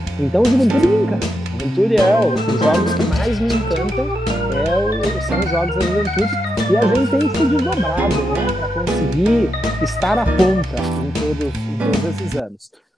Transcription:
0.06 tonewheel organ F2, kick, ride
0.45 tonewheel organ G2, kick, snare, hi-hat pedal, ride
0.70 hollow-body jazz guitar F3 C4 D4 A4, ride
0.83 tonewheel organ A2, kick, ride
1.21 tonewheel organ F2, kick, snare, hi-hat pedal, ride
1.46 ride
1.59 tonewheel organ C3, kick, ride
1.97 tonewheel organ A#2 C5, hollow-body jazz guitar A#3 D#4 G4, kick, snare, hi-hat pedal, ride
2.22 ride
2.35 tonewheel organ A2 A4, snare
2.48 snare
2.61 hollow-body jazz guitar F3 C4 D#4 A4, tonewheel organ C5, snare
2.73 tonewheel organ F2, snare, hi-hat pedal
2.86 snare
2.99 snare
3.12 tonewheel organ A#1, kick, crash
3.50 tonewheel organ C2 A4, kick, snare, hi-hat pedal, ride
3.76 tonewheel organ F#4, ride
3.89 tonewheel organ A#1 G4, kick, ride
4.16 tonewheel organ A4
4.26 tonewheel organ A1 A#4, hollow-body jazz guitar G3 D4 F4, kick, snare, hi-hat pedal, ride
4.52 tonewheel organ B4, ride
4.65 tonewheel organ G#1 C5, kick, ride
4.92 tonewheel organ D5
5.03 tonewheel organ C2 D#5, kick, snare, hi-hat pedal, ride
5.29 hollow-body jazz guitar F#3 C4 D4, tonewheel organ F5
5.42 tonewheel organ D2 F#5, kick, ride
5.69 tonewheel organ A#4
5.80 tonewheel organ D#2 D#5, kick, snare, hi-hat pedal, ride
6.05 tonewheel organ F#5, ride
6.18 tonewheel organ G2 F5, kick, ride
6.44 tonewheel organ D#5
6.57 tonewheel organ A2 D5, kick, snare, hi-hat pedal, ride
6.82 hollow-body jazz guitar G3 A#3 F4 A4, tonewheel organ C5, ride
6.95 tonewheel organ G2 A#4, kick, ride
7.21 tonewheel organ A4, ride
7.34 tonewheel organ F2 A#4, kick, snare, hi-hat pedal, ride
7.59 tonewheel organ B4, ride
7.72 tonewheel organ D2, kick, ride
7.77 tonewheel organ C5
7.97 hollow-body jazz guitar D3 C4 F4 G#4, tonewheel organ F4, kick
8.10 tonewheel organ C2, kick, snare, hi-hat pedal, ride
8.14 tonewheel organ G#4
8.35 hollow-body jazz guitar G3 B3 F4 G#4, tonewheel organ B4, ride
8.49 tonewheel organ G1, kick, ride
8.86 tonewheel organ B1, hollow-body jazz guitar G3 B3 F4 G#4, kick, snare, hi-hat pedal, ride
9.12 ride
9.25 tonewheel organ C2, hollow-body jazz guitar F3 A#3 D#4, kick, ride
9.54 tonewheel organ D#5
9.63 tonewheel organ A1, kick, snare, hi-hat pedal, ride
9.88 ride
10.01 tonewheel organ A#1 D5, kick, ride
10.26 tonewheel organ A#1, hollow-body jazz guitar F3 A#3 D#4, kick
10.39 tonewheel organ C2, kick, snare, hi-hat pedal, ride
10.64 ride
10.77 tonewheel organ E2, hollow-body jazz guitar E3 B3 D4 G4, kick, ride
11.15 tonewheel organ D2, kick, snare, hi-hat pedal, ride
11.41 ride
11.54 tonewheel organ A2, kick, ride
11.80 hollow-body jazz guitar G3 B3 C#4
11.93 tonewheel organ G2, kick, snare, hi-hat pedal, ride
12.18 ride
12.31 tonewheel organ B2, kick, ride

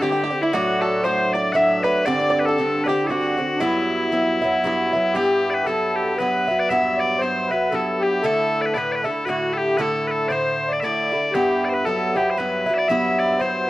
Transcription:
0.01 bouzouki G2 D3 C4 D4, bagpipes G4, accordion G4, five-string banjo G4
0.12 five-string banjo G4
0.24 five-string banjo G4
0.30 bouzouki D3 C4 D4
0.41 accordion E4, bagpipes E4, five-string banjo E4
0.53 bouzouki A2 F#3 A3 D4, bagpipes F#4, accordion F#4, five-string banjo F#4
0.81 bagpipes A4, five-string banjo A4
1.03 bouzouki A2 F#3 A3 D4, accordion C5, bagpipes C5, five-string banjo C5
1.32 accordion D5, bagpipes D5, five-string banjo D5
1.53 bouzouki A2 F#3 A3, accordion E5, five-string banjo E5, bagpipes E5 F#5
1.57 bouzouki D4
1.81 bouzouki D4, accordion B4, bagpipes B4, five-string banjo B4
1.85 bouzouki F#3 A3
2.05 bouzouki G2 D3 C4 D4, accordion D5, bagpipes D5, five-string banjo D5
2.19 five-string banjo D5
2.30 five-string banjo D5
2.39 accordion B4, bagpipes B4
2.45 accordion A4, bagpipes A4, five-string banjo A4
2.58 bouzouki G2 D3 C4 D4
2.79 accordion A4
2.84 bouzouki C4 D4, accordion G4, bagpipes G4 B4
2.89 bouzouki D3, five-string banjo G4
3.03 accordion E4, bagpipes A4
3.08 bouzouki G2 D3 C4 D4, accordion F#4, bagpipes F#4, five-string banjo F#4
3.37 bouzouki D3 C4 D4
3.55 accordion D4
3.60 bouzouki G2 F#3 B3 E4, five-string banjo E4, bagpipes E4, accordion E4
4.12 bouzouki G2 F#3 B3 E4
4.42 bouzouki F#3 B3 E4
4.64 bouzouki G2 F#3 B3 E4
4.93 bouzouki F#3 B3 E4
5.13 bouzouki G2 B3 E4, accordion G4, bagpipes G4
5.50 bagpipes B4 D5
5.64 bouzouki G2 F#3 B3, accordion A4, bagpipes A4
5.69 bouzouki E4
5.96 bagpipes G4
6.17 bouzouki G2 F#3 B3, accordion B4, bagpipes B4
6.22 bouzouki E4
6.47 bouzouki F#3 B3 E4
6.59 bagpipes D5
6.68 bouzouki G2 F#3 B3 E4, accordion E5, bagpipes E5
6.96 accordion D5, bagpipes D5
7.18 bouzouki G2, accordion C5, bagpipes C5
7.22 bouzouki F#3 B3 E4
7.47 bouzouki E4, accordion B4
7.51 bouzouki F#3 B3, bagpipes B4
7.70 bouzouki G2 F#3 B3, accordion A4
7.74 bouzouki E4, bagpipes A4
7.99 accordion G4, bagpipes G4
8.22 bouzouki A2 D3 A3 E4, accordion A4, bagpipes A4
8.62 bagpipes D5
8.66 bagpipes B4
8.74 bouzouki A2 D3 A3, accordion B4, bagpipes D5
8.78 bouzouki E4, bagpipes B4
8.92 bagpipes B4 D5
9.02 bouzouki A3 E4, accordion A4, bagpipes A4
9.06 bouzouki D3
9.25 bouzouki A2 D3 A3, accordion F#4, bagpipes F#4 B4
9.29 bouzouki E4
9.53 accordion G4, bagpipes A4
9.57 bagpipes G4
9.77 bouzouki A2 D3 A3 E4, accordion A4, bagpipes A4 B4
10.06 accordion A4, bagpipes B4
10.11 bagpipes A4
10.28 bouzouki A2 D3 A3, accordion C5, bagpipes D5
10.32 bouzouki E4, bagpipes C5
10.68 accordion D5
10.72 bagpipes D5
10.80 bouzouki A2 D3, accordion D5, bagpipes E5
10.84 bouzouki A3 E4, bagpipes D5
11.12 bouzouki D3 A3 E4
11.31 bouzouki G2, accordion G4, bagpipes G4
11.35 bouzouki B3 E4
11.65 bagpipes D5
11.69 accordion B4, bagpipes C5
11.74 bagpipes B4
11.84 bouzouki G2 F#3 B3, accordion A4, bagpipes A4
11.89 bouzouki E4
12.15 bouzouki F#3 B3 E4, accordion G4, bagpipes G4
12.30 bagpipes C5
12.36 bouzouki G2 F#3, accordion B4, bagpipes B4
12.40 bouzouki B3 E4
12.66 bouzouki B3 E4
12.70 bouzouki F#3
12.75 accordion D5, bagpipes D5 E5
12.88 bouzouki G2 F#3 B3 E4, accordion E5, bagpipes E5
13.19 bagpipes D5
13.39 bouzouki G2 F#3 B3 E4, accordion C5, bagpipes C5

